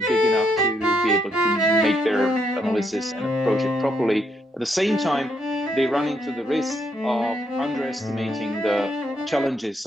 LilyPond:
\new Staff \with { instrumentName = "Cello" } { \time 6/8 \key c \major \tempo 4. = 76 a'4 g'8 f'8 g'8 f'8 | e'8 d'8 c'8 b8 a16 g16 b8 | <c c'>4. r4. | \key d \mixolydian d'8 b16 c'16 d'8 e'8 d'16 c'16 b8 |
c'8 d'8 a8 b8 c'16 d'16 b8 | a,8 d'8 e'8 d'8 c'16 d'16 e'8 | }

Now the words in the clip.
big enough to be able to make their analysis and approach it properly. At the same time, they run into the risk of underestimating the challenges